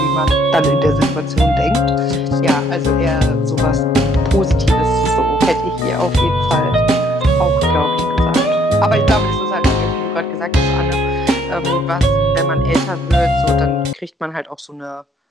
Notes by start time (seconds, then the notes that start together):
Already playing: C#2 C#3 C#4 F4 C5
0.27 C#5, kick, closed hi-hat
0.64 C#3 C#4 F4 C#5, muted fingered electric bass stroke, closed hi-hat, muted conga, low conga
0.85 G#1
1.01 snare, closed hi-hat, high conga
1.37 C2 F5, kick, closed hi-hat, high conga
1.74 C#2 C#3 C#4 G#4 C5, closed hi-hat
2.10 muted fingered electric bass stroke, closed hi-hat, muted conga
2.31 C#3 C#4 G#4 C5
2.48 snare, closed hi-hat, high conga
2.85 C#2 C#3 C#4 G#4 C5, closed hi-hat
3.03 snare, low conga
3.21 A#2, kick, closed hi-hat
3.57 A#1 C#3 C4 G#4 C5 D#5, closed hi-hat, muted conga
3.64 C#4
3.78 F5
3.95 G#1 C#5 F5 G#5, snare, closed hi-hat, high conga
4.14 C5 D#5 A#5, kick
4.31 A#4 C#5, kick, closed hi-hat, high conga
4.51 G#1 A#4, kick
4.67 B1 B2 B3 A4, kick, closed hi-hat, muted conga
4.71 A4 D#5
5.03 A4, closed hi-hat, muted conga
5.41 snare, closed hi-hat, high conga
5.78 B2 B3 A4 D#5, open hi-hat
5.99 snare
6.15 F#1 B4, kick, closed hi-hat
6.51 B2 B3 A4 D#5, closed hi-hat, muted conga, low conga
6.72 A1 D#5
6.88 snare, closed hi-hat, high conga
7.21 C#2 C5, kick, open hi-hat, high conga
7.27 C#5
7.61 E2 E3 B3 G#4 B4 D#5, closed hi-hat
7.98 muted fingered electric bass stroke, closed hi-hat, muted conga
8.18 E3 B3 G#4 D#5, kick
8.34 D#5, snare, closed hi-hat, high conga
8.70 G#2 E3 B3 G#4 D#5, closed hi-hat
8.91 C#5, low conga
9.07 G#1 G#3 D#4 F#4 C5, kick, snare, crash
9.64 G#1 G#3 D#4 F#4 C5, kick, snare, crash
10.53 C#2 C#3 C#4 F4 G#4 C5, kick, crash
10.92 G#4, closed hi-hat
11.27 A#4, snare, closed hi-hat
11.64 C#3 C#4 F4 C5, closed hi-hat
12.01 G#1 C#5, kick, closed hi-hat
12.37 C#3 C#4 F4 C#5, closed hi-hat
12.57 C2
12.75 snare, closed hi-hat
13.10 C2 F5, kick, open hi-hat
13.47 C#2 C#3 C#4 G#4 C5, closed hi-hat
13.84 muted fingered electric bass stroke, closed hi-hat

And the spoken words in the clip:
wie man dann in der Situation denkt. Ja, also eher sowas Positives, so hätte ich ihr auf jeden Fall auch, glaube ich, gesagt. Aber ich glaube, das ist halt echt, wie du gerade gesagt hast, Anne, ähm, was, wenn man älter wird, so dann kriegt man halt auch so eine